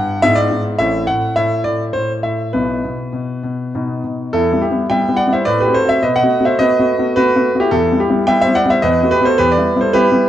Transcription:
Already playing: G2 B3 E4 F#5
0.22 G#2 B3 E4 E5
0.35 D5
0.51 G#2
0.79 A1 A2 C4 E4 E5
1.07 A2 F#5
1.36 A2 E5
1.64 A2 D5
1.93 A2 C5
2.23 A2 E5
2.53 B1 B2 B3 E4 B4
2.84 B2
3.13 B2
3.43 B2
3.75 B2 B3 D#4
4.04 B2
4.33 E2 E4 A4
4.52 G3 B3 E4
4.62 E4 G4
4.71 G3 B3 E4
4.90 G3 B3 E4 E5 G5
5.08 G3 B3 E4
5.17 D5 F#5
5.27 G3 B3 E4
5.33 C5 E5
5.45 A2 B4 D5
5.60 G4 B4
5.66 A3 C4 F#4
5.74 A4 C5
5.84 A3 C4 F#4
5.89 C5 E5
6.03 B2 B4 D#5
6.16 D#5 F#5
6.22 A3 B3 F#4
6.40 A3 B3 F#4
6.45 C5 E5
6.59 A3 B3 F#4 B4 D#5
6.79 A3 B3 F#4
6.98 A3 B3 F#4
7.16 A3 B3 F#4 B4
7.35 A3 B3 F#4
7.55 A3 B3 F#4
7.60 E4 G4
7.71 E2 E4 A4
7.92 G3 B3 E4
8.00 E4 G4
8.09 G3 B3 E4
8.27 G3 B3 E4 E5 G5
8.41 C5 E5
8.47 G3 B3 E4
8.55 D5 F#5
8.65 G3 B3 E4
8.70 C5 E5
8.82 E2 B4 D#5
9.03 A3 B3 F#4
9.11 G4 B4
9.20 A3 B3 F#4
9.25 A4 C5
9.38 E2 G4 B4
9.52 B4 D5
9.57 G3 B3 E4
9.76 G3 B3 E4
9.81 A4 C5
9.93 G3 B3 E4 G4 B4
10.12 G3 B3 E4

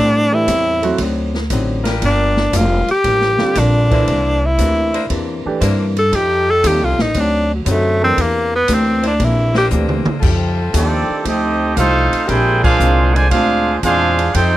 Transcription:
Already playing: A2 G3 C4 D4 E4 A4
0.00 E4
0.31 E3 A3 D4 E4 G4
0.46 E2 A2 G3 C4 E4, kick, hi-hat pedal, ride
0.82 F#3 A3 C4 F#4, ride
0.98 D2 D3 F#3 C4, kick, ride
1.02 D#4
1.35 snare
1.50 A1 D3 F#3 C4 D#4, kick, hi-hat pedal, ride
1.83 G3 D4 F4 A#4, snare, ride
2.01 G1 G2 F3 A#3 D4, kick, ride
2.06 D4
2.37 snare
2.52 F1 G2 F3 A#3 D4, kick, hi-hat pedal, ride
2.57 F4
2.88 G4, muted upright bass stroke, ride
3.04 A1 G2 F3 A#3, kick, ride
3.08 D4
3.21 snare
3.38 D3 G3 C4 F4, muted upright bass stroke, snare
3.55 A#1 G2 F3 A#3 D4, kick, snare, hi-hat pedal, ride
3.90 E3 A3 A#3 D4 E4 C5, kick, ride
4.07 C2 C3 E3 A#3 D4, kick, ride
4.46 E4
4.58 D2 C3 E3 A#3 D4, kick, hi-hat pedal, ride
4.92 A#3 D4 E4 C5, ride
5.09 E2 C3 E3 A#3 D4, kick, ride
5.45 E3 A3 D4 G4, muted upright bass stroke
5.60 G2 C3 E3 A#3 D4 E4 C5, kick, hi-hat pedal, ride
5.96 A4, ride
6.11 F2 F3 G3 A3 D#4 F4 A4, kick, ride
6.15 G4
6.50 A4
6.64 D#2 F3 G3 A3 C4 D#4 F4 G4 A4, kick, hi-hat pedal, ride
6.81 C2 F4
6.99 A1 D#4, snare
7.14 D2 D3 F#3 C4 D#4, kick, ride
7.20 D4
7.55 F#3
7.65 F#2 D3 F#3 C4 D#4, kick, hi-hat pedal, ride
7.71 A3
8.02 E3 A3 C4 D4 A#4
8.16 E2 C3 E3 A#3 D4, kick, ride
8.21 A#3
8.55 B3
8.68 D2 C3 E3 A#3 D4, kick, hi-hat pedal, ride
8.73 C4
9.02 A#3 D4 E4 C5, ride
9.07 D4
9.19 A#1 C3 E3 A#3 D4, kick, ride
9.25 E4
9.53 A#3 D4 E4 C5, snare
9.58 G4
9.71 D2 C3 E3 A3 A#3 D4 G4, hi-hat pedal
9.89 mid tom
10.05 muted upright bass stroke, mid tom
10.19 F2 F3 G3 A3 C4 F4 A4, kick, crash
10.23 D#4 G4
10.73 D#2 D#3 F3 A3 C4 D4 D#4 G4 A4 D5, kick, hi-hat pedal, ride
11.09 muted upright bass stroke
11.24 D2 F3 A3 C4 D#4 G4 A4 D#5, kick, ride
11.76 C2 F3 A3 C4 D#4 F4 G4 A4 C5 F5, kick, hi-hat pedal, ride
12.13 muted upright bass stroke, ride
12.26 A#1 A#2 G#3 C4 D4 E4 G4 G#4 A#4 C5 G5, kick, ride
12.62 G#3 D4 F4 G#4 C5 F5, kick, crash
12.80 C2 A#2 G#3 C4 D4, hi-hat pedal
13.14 D3 F3 G#3 F4 C5 D5 G#5, ride
13.30 D2 A#2 G#3 D4 F4 G#4 C5 F5, kick, ride
13.34 C4 D4
13.82 E2 A#2 G#3 C4 D4 F4 G#4 C5 F5, kick, hi-hat pedal, ride
14.19 ride
14.34 F2 F3 G3 A3 C4 D#4 F4 G4 A4 C5 G5, kick, ride
14.39 G4

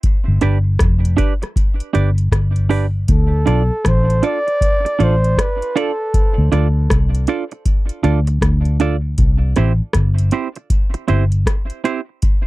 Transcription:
0.03 kick, closed hi-hat
0.28 G1
0.41 G1 D4 G4 B4 D5, cross-stick, closed hi-hat
0.79 F1, kick, cross-stick, closed hi-hat
1.05 closed hi-hat
1.17 D4 G4 B4 D5, kick, closed hi-hat
1.42 muted clean electric guitar stroke, cross-stick, closed hi-hat
1.56 kick, closed hi-hat
1.80 closed hi-hat
1.93 G1 D4 G4 B4 D5, closed hi-hat
2.18 closed hi-hat
2.32 G1, kick, cross-stick, closed hi-hat
2.56 closed hi-hat
2.69 D4 G4 B4 D5, open hi-hat
3.08 D2 A4, kick, closed hi-hat
3.46 B1 D4 F4 A4 D5, cross-stick, closed hi-hat
3.85 A1 C5, kick, cross-stick, closed hi-hat
4.10 closed hi-hat
4.23 D4 F4 A4 D5, closed hi-hat
4.47 muted clean electric guitar stroke, closed hi-hat
4.61 kick, closed hi-hat
4.85 muted clean electric guitar stroke, closed hi-hat
4.99 A1 D4 F4 A4 D5, closed hi-hat
5.03 C5
5.24 closed hi-hat
5.37 kick, cross-stick, closed hi-hat
5.42 B4
5.62 closed hi-hat
5.76 D4 F4 A4 D5, closed hi-hat
6.14 kick, closed hi-hat
6.38 D2
6.52 D2 D4 F4 A4 D5, cross-stick, closed hi-hat
6.90 C2, kick, cross-stick, closed hi-hat
7.15 closed hi-hat
7.27 D4 F4 A4 D5, closed hi-hat
7.51 muted clean electric guitar stroke, closed hi-hat
7.66 kick, closed hi-hat
7.89 closed hi-hat
8.03 D2 D4 F4 A4 D5, closed hi-hat
8.27 muted clean electric guitar stroke, closed hi-hat
8.41 D2, kick, cross-stick, closed hi-hat
8.65 closed hi-hat
8.80 D4 F4 A4 D5, closed hi-hat
9.18 C2, kick, closed hi-hat
9.56 A1 C4 E4 G4 C5, cross-stick, closed hi-hat
9.93 G1, kick, cross-stick, closed hi-hat
10.18 closed hi-hat
10.31 C4 E4 G4 C5, closed hi-hat
10.55 muted clean electric guitar stroke, closed hi-hat
10.70 kick, closed hi-hat
10.94 muted clean electric guitar stroke, closed hi-hat
11.08 G1 C4 E4 G4 C5, closed hi-hat
11.32 closed hi-hat
11.46 kick, cross-stick, closed hi-hat
11.70 closed hi-hat
11.84 C4 E4 G4 C5, closed hi-hat
12.22 kick, closed hi-hat

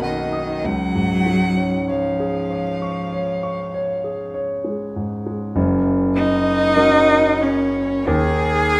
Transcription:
Already playing: B1 F#2 A#3 F#4 A#4 D#5
0.02 D#3 D#5 F#5
0.33 D#6
0.64 C#2 F#3 F#5
0.95 G#2
1.26 G#3
1.57 C#4
1.88 F3 C#5 F5
2.20 G#4
2.51 C#5
2.82 C#6
3.13 C#5
3.43 C#6
3.74 C#5
4.04 G#4
4.34 C#5
4.64 G#3
4.96 G#2
5.27 G#3
5.56 F#1 F#2
6.15 D#4 D#5
6.76 F#3 C#4 A#4
7.40 C#4 C#5
8.06 D#2 D#3 G#4 G#5

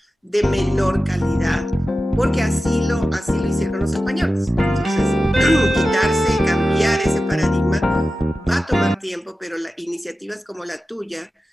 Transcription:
0.43 G1 G3 C4 F4 A#4
0.57 G1 G3 C4 F4 G4
0.95 G1
1.21 F1 G3 C4 F4 A#4
1.35 F1
1.61 muted fretless electric bass stroke
1.73 F1
1.87 G3 C4 F4 C5
1.98 muted fretless electric bass stroke
2.13 A#1
2.24 D#2 G3 C4 F4 A#4
2.65 D#2 G3 C4 F4 A#4
3.02 D#2
3.28 D#2 G3 C4 F4 A#4
3.43 D#2
3.70 muted fretless electric bass stroke
3.81 D#2
3.94 G3 C4 F4 A4
4.07 muted fretless electric bass stroke
4.22 G2
4.31 F4 A4
4.47 A#1
4.57 G1 F3 G3 C4 F4 A#4
4.83 G3 F4 G4
4.97 D2 G3 C4 F4 A#4
5.24 G1
5.34 F1 G3 C4 F4 A#4 C5
5.75 D#2 G3 C4 F4 A#4
5.85 A3 A4, muted fretless electric bass stroke
6.03 D#2 F4 G4
6.28 D2
6.39 D#2 G3 C4 F4 G4 A#4
6.91 F4 A#4
7.05 D#2 G3 C4 F4 A#4
7.31 D#3
7.42 D#2 G3 C4 F4 A#4
7.82 A#1 G3 C4 F4 A#4
7.95 D#2
8.08 F4 A#4
8.21 D#2
8.35 muted fretless electric bass stroke
8.47 F2
8.71 G2 F3 G3 C4 F4 A#4

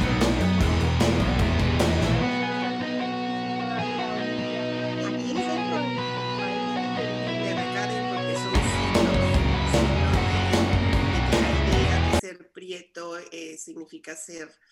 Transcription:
0.00 B1 B2 F#3 B3 D#4, kick, crash
0.20 B1 B2 F#3, snare, crash
0.40 F#2 B2 F#3, crash
0.60 E1 E2 B2 E3 G#3 B3, kick, crash
0.79 E1 E2 B2 E3 G#3, crash
0.99 E1 E2 B2 E3 G#3 B3, snare, crash
1.19 B1 E2 B2 E3 G#3 D5 F#5, kick, crash
1.39 E1 E2 B2 E3 G#3 G#4 E5, kick, crash
1.59 E1 E2 B2 E3 G#3 B3 B4, kick, crash
1.79 E1 E2 B2 E3 G#3 D#4 D#5, snare, crash
2.00 A#1 E2 B2 E3 G#3 E4 E5, snare
2.19 B2 F#3 B3 F#4 F#5
2.42 G#4 G#5
2.62 F#4 F#5
2.79 B2 F#3 B3 D#4
2.83 D#5
3.00 F#4 F#5
3.59 F#4 F#5
3.78 B2 F#3 B3 G#4 G#5
3.99 F#4 F#5
4.17 D#4 D#5
4.38 B2 F#3 B3
5.36 B2 F#3 B3 F#4 F#5
5.57 G#4 G#5
5.76 A#4 A#5
5.96 B2 F#3 B3 B4 B5
6.17 B4 B5
6.38 G#4 G#5
6.77 F#4 F#5
6.96 B2 F#3 B3 D#4 D#5
7.28 E4 E5
7.56 B2 F#3 B3 F#4 F#5
8.17 C#5 C#6
8.36 B4 B5
8.54 F#1 F#2 C#3 F#3 A#3 C#4 F#4 A#4 A#5, kick, crash
8.67 B4 B5
8.94 F#1 C#5 C#6, snare, crash
9.14 F#1 F#2 C#3 F#3, kick
9.26 C#5 C#6
9.34 C#2 A#4 A#5, kick, crash
9.53 C#2 F#2 C#3 F#3 A#3 C#4 F#4 B4 B5
9.73 C#2 F#2 C#3 F#3 A#3 C#4 F#4 A#4 A#5, snare, crash
9.93 E1 G#4 G#5
10.13 F#1 F#2 C#3 F#3 A#3 C#4 F#4 F#5, kick, crash
10.17 F#4
10.33 F#1
10.53 F#1, snare, crash
10.73 F#2 C#3 F#3 A#4 A#5, kick
10.93 F#1 A#4 A#5, kick, crash
11.13 B1 F#2 C#3 F#3 A#3 C#4 F#4 F#5
11.32 C#2 F#2 C#3 F#3 D#4 D#5, snare, crash
11.36 A#3 C#4 F#4
11.53 C#2 E4 E5
11.72 E1 E2 B2 E3 G#3 B3 F#4 F#5, kick, crash
11.76 E4
11.92 G#4 G#5
12.13 E1, snare, crash

